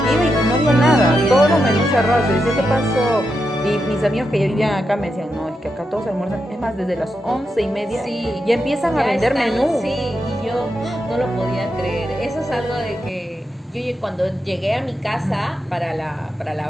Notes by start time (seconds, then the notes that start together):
0.00 A1 A2 E3 A3 E4 A4 B4 E5 B5
0.04 B3 B4
0.14 D6
0.19 D4 D5
0.31 A4 C#6
0.35 E3 C#4 C#5
0.48 E4 E5 E6
0.63 B1 B2 F#3 B3 D4 B4 D5 D6
0.68 D5
0.81 F#4 F#5 F#6
0.95 F#3 E4 E5 E6
1.00 B4 E5
1.12 G4 G5 G6
1.27 G1 G2 B3 D4 F#6
1.31 G3 F#4 B4 D5 F#5
1.44 A4 A5 A6
1.48 A5
1.61 G3 G4 B4 G5 G6
1.78 C#4 C#5 C#6
1.94 G1 G2 E3 G3 B3 E4 G4 B4 E5 G5
2.26 A3 A4 A5
2.44 C#4 C#5 C#6
2.59 A1 A2 E3 A3 B3 E4 A4 B4 G5 B5
2.76 D5 D6
2.80 D4 D5
2.92 C#4 C#6
2.97 C#5
3.10 E4 E5 E6
3.15 E5
3.26 D2 D3 F#3 A3 D4 F#4 A4 D5 D6
3.30 D5 F#5
3.38 D3
3.46 D3
3.53 D3
3.61 D3
3.70 D3
3.78 D3
3.86 D3
3.93 D3
4.01 D3
4.08 D3
4.17 D3
4.25 D3
4.33 D3
4.41 D3
4.48 D3
4.56 D3
4.65 D2 D3 A3 F#4 A4 D5 A5
4.84 C#4
4.99 D2 B3 F#4 A4 D5 A5
5.31 D2 C#4 F#4 A4 D5 A5
5.48 E4
5.63 D2 D4 F#4 A4 D5 A5
5.81 F#4
5.95 C#2 E4 G4 A4 E5 A5
6.13 D4
6.28 C#2 C#4 G4 A4 E5 A5
6.47 B3
6.61 C#2 A3 G4 A4 E5 A5
6.79 B3
6.94 C#2 A3 G4 A4 E5 A5
7.13 G3
7.26 D2 F#3 F#4 A4 D5 F#5
7.46 G3
7.59 D2 A3 F#4 A4 D5 F#5
7.76 C#4
7.91 D2 B3 F#4 A4 D5 F#5
8.08 D4
8.23 D2 C#4 F#4 A4 D5 F#5
8.54 B1 B2 D4 F#4 B4 D5 F#5
8.71 C#4
8.85 B1 B2 B3 F#4 B4 D5 F#5
9.03 G3
9.17 B1 B2 F#3 F#4 B4 D5 F#5
9.35 E3
9.49 B1 B2 F#3 F#4 B4 D5 F#5
9.66 A3
9.80 G1 G2 G3 B4
9.97 B3
10.12 A3 B4 D5 E5 G5
10.30 C#4
10.44 A1 A2 B3 A4 C#5 E5
10.61 D4
10.75 C#4 A4 C#5 E5
10.92 E4
11.08 B1 B2 D4
11.24 F#4
11.40 E4 F#4 B4 D5 B5
11.71 G1 G2 F#4 G4 B4 D5 B5
11.89 A4
12.03 G4 B4 D5 B5
12.20 C#4
12.35 G1 G2 G3 G4 B4 E5 B5
12.53 B3
12.70 A3
13.01 A1 A2 B3 A4 C#5 E5 A5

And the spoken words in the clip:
Iba y no había nada, no había todos nada. los menús cerrados, y decía, Sí. ¿qué pasó? Y mis amigos que ya vivían acá me decían, no, es que acá todos almuerzan, es más, desde las once y media Sí, ya empiezan a vender están, menú. Sí, y yo ¡ah! no lo podía creer. Eso es algo de que yo cuando llegué a mi casa para la, para la